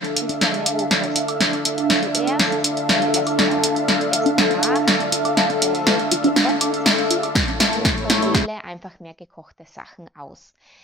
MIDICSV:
0, 0, Header, 1, 5, 480
1, 0, Start_track
1, 0, Key_signature, -1, "minor"
1, 0, Tempo, 495868
1, 1359, Time_signature, 4, 2, 24, 8
1, 8201, End_track
2, 0, Start_track
2, 0, Title_t, "Analog synth pad"
2, 0, Program_c, 0, 89
2, 0, Note_on_c, 0, 62, 83
2, 0, Note_on_c, 0, 69, 74
2, 0, Note_on_c, 0, 76, 75
2, 0, Note_on_c, 0, 77, 89
2, 7081, Note_off_c, 0, 62, 0
2, 7081, Note_off_c, 0, 76, 0
2, 7081, Note_off_c, 0, 77, 0
2, 7115, Note_on_c, 0, 73, 93
2, 7116, Note_on_c, 0, 57, 80
2, 7116, Note_on_c, 0, 64, 74
2, 8201, Note_off_c, 0, 57, 0
2, 8201, Note_off_c, 0, 64, 0
2, 8201, Note_off_c, 0, 69, 0
2, 8201, Note_off_c, 0, 73, 0
2, 8201, End_track
3, 0, Start_track
3, 0, Title_t, "Synth arpeggio sound"
3, 0, Program_c, 1, 84
3, 158, Note_on_c, 1, 65, 73
3, 197, Note_off_c, 1, 65, 0
3, 282, Note_on_c, 1, 62, 95
3, 318, Note_off_c, 1, 62, 0
3, 399, Note_on_c, 1, 62, 78
3, 494, Note_off_c, 1, 62, 0
3, 522, Note_on_c, 1, 62, 74
3, 582, Note_off_c, 1, 62, 0
3, 640, Note_on_c, 1, 86, 77
3, 703, Note_off_c, 1, 86, 0
3, 879, Note_on_c, 1, 81, 82
3, 917, Note_off_c, 1, 81, 0
3, 1002, Note_on_c, 1, 62, 70
3, 1038, Note_off_c, 1, 62, 0
3, 1120, Note_on_c, 1, 65, 73
3, 1183, Note_off_c, 1, 65, 0
3, 1243, Note_on_c, 1, 86, 98
3, 1303, Note_off_c, 1, 86, 0
3, 1360, Note_on_c, 1, 62, 76
3, 1454, Note_off_c, 1, 62, 0
3, 1482, Note_on_c, 1, 62, 76
3, 1542, Note_off_c, 1, 62, 0
3, 1599, Note_on_c, 1, 62, 75
3, 1663, Note_off_c, 1, 62, 0
3, 2078, Note_on_c, 1, 65, 70
3, 2117, Note_off_c, 1, 65, 0
3, 2202, Note_on_c, 1, 62, 102
3, 2238, Note_off_c, 1, 62, 0
3, 2318, Note_on_c, 1, 62, 82
3, 2414, Note_off_c, 1, 62, 0
3, 2441, Note_on_c, 1, 62, 77
3, 2502, Note_off_c, 1, 62, 0
3, 2558, Note_on_c, 1, 86, 76
3, 2622, Note_off_c, 1, 86, 0
3, 2799, Note_on_c, 1, 81, 77
3, 2837, Note_off_c, 1, 81, 0
3, 2922, Note_on_c, 1, 62, 72
3, 2958, Note_off_c, 1, 62, 0
3, 3038, Note_on_c, 1, 65, 75
3, 3102, Note_off_c, 1, 65, 0
3, 3161, Note_on_c, 1, 86, 97
3, 3222, Note_off_c, 1, 86, 0
3, 3278, Note_on_c, 1, 62, 81
3, 3374, Note_off_c, 1, 62, 0
3, 3401, Note_on_c, 1, 62, 76
3, 3462, Note_off_c, 1, 62, 0
3, 3519, Note_on_c, 1, 62, 74
3, 3582, Note_off_c, 1, 62, 0
3, 3758, Note_on_c, 1, 81, 83
3, 3797, Note_off_c, 1, 81, 0
3, 3998, Note_on_c, 1, 65, 73
3, 4037, Note_off_c, 1, 65, 0
3, 4121, Note_on_c, 1, 62, 97
3, 4158, Note_off_c, 1, 62, 0
3, 4237, Note_on_c, 1, 62, 81
3, 4333, Note_off_c, 1, 62, 0
3, 4361, Note_on_c, 1, 62, 74
3, 4422, Note_off_c, 1, 62, 0
3, 4479, Note_on_c, 1, 86, 78
3, 4542, Note_off_c, 1, 86, 0
3, 4718, Note_on_c, 1, 81, 81
3, 4757, Note_off_c, 1, 81, 0
3, 4840, Note_on_c, 1, 62, 72
3, 4877, Note_off_c, 1, 62, 0
3, 4958, Note_on_c, 1, 65, 79
3, 5022, Note_off_c, 1, 65, 0
3, 5081, Note_on_c, 1, 86, 97
3, 5142, Note_off_c, 1, 86, 0
3, 5199, Note_on_c, 1, 62, 80
3, 5294, Note_off_c, 1, 62, 0
3, 5323, Note_on_c, 1, 62, 76
3, 5383, Note_off_c, 1, 62, 0
3, 5439, Note_on_c, 1, 62, 78
3, 5502, Note_off_c, 1, 62, 0
3, 5678, Note_on_c, 1, 81, 82
3, 5717, Note_off_c, 1, 81, 0
3, 5919, Note_on_c, 1, 65, 74
3, 5957, Note_off_c, 1, 65, 0
3, 6042, Note_on_c, 1, 62, 100
3, 6078, Note_off_c, 1, 62, 0
3, 6159, Note_on_c, 1, 62, 81
3, 6254, Note_off_c, 1, 62, 0
3, 6282, Note_on_c, 1, 62, 73
3, 6342, Note_off_c, 1, 62, 0
3, 6399, Note_on_c, 1, 86, 78
3, 6463, Note_off_c, 1, 86, 0
3, 6638, Note_on_c, 1, 81, 81
3, 6677, Note_off_c, 1, 81, 0
3, 6762, Note_on_c, 1, 62, 71
3, 6798, Note_off_c, 1, 62, 0
3, 6877, Note_on_c, 1, 65, 77
3, 6942, Note_off_c, 1, 65, 0
3, 7001, Note_on_c, 1, 86, 101
3, 7062, Note_off_c, 1, 86, 0
3, 7118, Note_on_c, 1, 61, 78
3, 7214, Note_off_c, 1, 61, 0
3, 7241, Note_on_c, 1, 61, 80
3, 7302, Note_off_c, 1, 61, 0
3, 7357, Note_on_c, 1, 61, 74
3, 7422, Note_off_c, 1, 61, 0
3, 7598, Note_on_c, 1, 81, 83
3, 7637, Note_off_c, 1, 81, 0
3, 7839, Note_on_c, 1, 64, 72
3, 7877, Note_off_c, 1, 64, 0
3, 7962, Note_on_c, 1, 64, 98
3, 8022, Note_off_c, 1, 64, 0
3, 8078, Note_on_c, 1, 61, 81
3, 8174, Note_off_c, 1, 61, 0
3, 8201, End_track
4, 0, Start_track
4, 0, Title_t, "Riser"
4, 0, Program_c, 2, 103
4, 7118, Note_on_c, 2, 60, 75
4, 8201, Note_off_c, 2, 60, 0
4, 8201, End_track
5, 0, Start_track
5, 0, Title_t, "Drums"
5, 44, Note_on_c, 9, 42, 21
5, 140, Note_off_c, 9, 42, 0
5, 160, Note_on_c, 9, 42, 84
5, 257, Note_off_c, 9, 42, 0
5, 284, Note_on_c, 9, 42, 35
5, 380, Note_off_c, 9, 42, 0
5, 400, Note_on_c, 9, 38, 48
5, 400, Note_on_c, 9, 42, 44
5, 497, Note_off_c, 9, 38, 0
5, 497, Note_off_c, 9, 42, 0
5, 524, Note_on_c, 9, 42, 23
5, 620, Note_off_c, 9, 42, 0
5, 641, Note_on_c, 9, 42, 96
5, 737, Note_off_c, 9, 42, 0
5, 764, Note_on_c, 9, 42, 32
5, 861, Note_off_c, 9, 42, 0
5, 880, Note_on_c, 9, 38, 48
5, 880, Note_on_c, 9, 42, 42
5, 977, Note_off_c, 9, 38, 0
5, 977, Note_off_c, 9, 42, 0
5, 1003, Note_on_c, 9, 42, 21
5, 1100, Note_off_c, 9, 42, 0
5, 1120, Note_on_c, 9, 42, 86
5, 1217, Note_off_c, 9, 42, 0
5, 1243, Note_on_c, 9, 42, 33
5, 1340, Note_off_c, 9, 42, 0
5, 1360, Note_on_c, 9, 38, 46
5, 1360, Note_on_c, 9, 42, 42
5, 1457, Note_off_c, 9, 38, 0
5, 1457, Note_off_c, 9, 42, 0
5, 1484, Note_on_c, 9, 42, 21
5, 1580, Note_off_c, 9, 42, 0
5, 1600, Note_on_c, 9, 42, 101
5, 1696, Note_off_c, 9, 42, 0
5, 1723, Note_on_c, 9, 42, 31
5, 1819, Note_off_c, 9, 42, 0
5, 1839, Note_on_c, 9, 38, 52
5, 1839, Note_on_c, 9, 42, 40
5, 1935, Note_off_c, 9, 38, 0
5, 1935, Note_off_c, 9, 42, 0
5, 1961, Note_on_c, 9, 42, 21
5, 2058, Note_off_c, 9, 42, 0
5, 2078, Note_on_c, 9, 42, 88
5, 2175, Note_off_c, 9, 42, 0
5, 2202, Note_on_c, 9, 42, 34
5, 2298, Note_off_c, 9, 42, 0
5, 2318, Note_on_c, 9, 38, 51
5, 2318, Note_on_c, 9, 42, 44
5, 2415, Note_off_c, 9, 38, 0
5, 2415, Note_off_c, 9, 42, 0
5, 2442, Note_on_c, 9, 42, 22
5, 2538, Note_off_c, 9, 42, 0
5, 2558, Note_on_c, 9, 42, 103
5, 2655, Note_off_c, 9, 42, 0
5, 2682, Note_on_c, 9, 42, 31
5, 2778, Note_off_c, 9, 42, 0
5, 2799, Note_on_c, 9, 38, 54
5, 2799, Note_on_c, 9, 42, 44
5, 2896, Note_off_c, 9, 38, 0
5, 2896, Note_off_c, 9, 42, 0
5, 2922, Note_on_c, 9, 42, 21
5, 3019, Note_off_c, 9, 42, 0
5, 3039, Note_on_c, 9, 42, 89
5, 3136, Note_off_c, 9, 42, 0
5, 3162, Note_on_c, 9, 42, 33
5, 3259, Note_off_c, 9, 42, 0
5, 3279, Note_on_c, 9, 38, 54
5, 3279, Note_on_c, 9, 42, 39
5, 3376, Note_off_c, 9, 38, 0
5, 3376, Note_off_c, 9, 42, 0
5, 3402, Note_on_c, 9, 42, 20
5, 3499, Note_off_c, 9, 42, 0
5, 3519, Note_on_c, 9, 42, 108
5, 3616, Note_off_c, 9, 42, 0
5, 3643, Note_on_c, 9, 42, 30
5, 3739, Note_off_c, 9, 42, 0
5, 3760, Note_on_c, 9, 38, 57
5, 3760, Note_on_c, 9, 42, 40
5, 3856, Note_off_c, 9, 38, 0
5, 3856, Note_off_c, 9, 42, 0
5, 3883, Note_on_c, 9, 42, 21
5, 3979, Note_off_c, 9, 42, 0
5, 4000, Note_on_c, 9, 42, 93
5, 4097, Note_off_c, 9, 42, 0
5, 4124, Note_on_c, 9, 42, 31
5, 4220, Note_off_c, 9, 42, 0
5, 4241, Note_on_c, 9, 38, 61
5, 4241, Note_on_c, 9, 42, 43
5, 4338, Note_off_c, 9, 38, 0
5, 4338, Note_off_c, 9, 42, 0
5, 4364, Note_on_c, 9, 42, 23
5, 4461, Note_off_c, 9, 42, 0
5, 4480, Note_on_c, 9, 42, 104
5, 4577, Note_off_c, 9, 42, 0
5, 4604, Note_on_c, 9, 42, 31
5, 4701, Note_off_c, 9, 42, 0
5, 4720, Note_on_c, 9, 38, 59
5, 4720, Note_on_c, 9, 42, 42
5, 4817, Note_off_c, 9, 38, 0
5, 4817, Note_off_c, 9, 42, 0
5, 4843, Note_on_c, 9, 42, 21
5, 4940, Note_off_c, 9, 42, 0
5, 4960, Note_on_c, 9, 42, 93
5, 5057, Note_off_c, 9, 42, 0
5, 5083, Note_on_c, 9, 42, 33
5, 5180, Note_off_c, 9, 42, 0
5, 5200, Note_on_c, 9, 38, 62
5, 5200, Note_on_c, 9, 42, 41
5, 5296, Note_off_c, 9, 38, 0
5, 5296, Note_off_c, 9, 42, 0
5, 5323, Note_on_c, 9, 42, 19
5, 5420, Note_off_c, 9, 42, 0
5, 5439, Note_on_c, 9, 42, 108
5, 5536, Note_off_c, 9, 42, 0
5, 5563, Note_on_c, 9, 42, 29
5, 5660, Note_off_c, 9, 42, 0
5, 5679, Note_on_c, 9, 38, 64
5, 5679, Note_on_c, 9, 42, 40
5, 5776, Note_off_c, 9, 38, 0
5, 5776, Note_off_c, 9, 42, 0
5, 5803, Note_on_c, 9, 42, 20
5, 5900, Note_off_c, 9, 42, 0
5, 5919, Note_on_c, 9, 42, 93
5, 6016, Note_off_c, 9, 42, 0
5, 6042, Note_on_c, 9, 42, 32
5, 6139, Note_off_c, 9, 42, 0
5, 6160, Note_on_c, 9, 38, 69
5, 6160, Note_on_c, 9, 42, 43
5, 6257, Note_off_c, 9, 38, 0
5, 6257, Note_off_c, 9, 42, 0
5, 6283, Note_on_c, 9, 42, 22
5, 6380, Note_off_c, 9, 42, 0
5, 6398, Note_on_c, 9, 42, 100
5, 6495, Note_off_c, 9, 42, 0
5, 6522, Note_on_c, 9, 42, 30
5, 6619, Note_off_c, 9, 42, 0
5, 6640, Note_on_c, 9, 38, 68
5, 6640, Note_on_c, 9, 42, 41
5, 6736, Note_off_c, 9, 38, 0
5, 6736, Note_off_c, 9, 42, 0
5, 6762, Note_on_c, 9, 42, 21
5, 6859, Note_off_c, 9, 42, 0
5, 6878, Note_on_c, 9, 42, 94
5, 6975, Note_off_c, 9, 42, 0
5, 7002, Note_on_c, 9, 42, 31
5, 7099, Note_off_c, 9, 42, 0
5, 7117, Note_on_c, 9, 36, 116
5, 7119, Note_on_c, 9, 38, 68
5, 7119, Note_on_c, 9, 42, 40
5, 7214, Note_off_c, 9, 36, 0
5, 7216, Note_off_c, 9, 38, 0
5, 7216, Note_off_c, 9, 42, 0
5, 7242, Note_on_c, 9, 42, 21
5, 7339, Note_off_c, 9, 42, 0
5, 7358, Note_on_c, 9, 38, 74
5, 7358, Note_on_c, 9, 42, 104
5, 7455, Note_off_c, 9, 38, 0
5, 7455, Note_off_c, 9, 42, 0
5, 7482, Note_on_c, 9, 42, 29
5, 7579, Note_off_c, 9, 42, 0
5, 7598, Note_on_c, 9, 36, 117
5, 7599, Note_on_c, 9, 38, 74
5, 7599, Note_on_c, 9, 42, 40
5, 7694, Note_off_c, 9, 36, 0
5, 7695, Note_off_c, 9, 38, 0
5, 7695, Note_off_c, 9, 42, 0
5, 7722, Note_on_c, 9, 42, 20
5, 7819, Note_off_c, 9, 42, 0
5, 7839, Note_on_c, 9, 38, 72
5, 7839, Note_on_c, 9, 42, 90
5, 7935, Note_off_c, 9, 38, 0
5, 7935, Note_off_c, 9, 42, 0
5, 7962, Note_on_c, 9, 42, 33
5, 8059, Note_off_c, 9, 42, 0
5, 8077, Note_on_c, 9, 36, 114
5, 8079, Note_on_c, 9, 38, 75
5, 8079, Note_on_c, 9, 42, 43
5, 8174, Note_off_c, 9, 36, 0
5, 8176, Note_off_c, 9, 38, 0
5, 8176, Note_off_c, 9, 42, 0
5, 8201, End_track
0, 0, End_of_file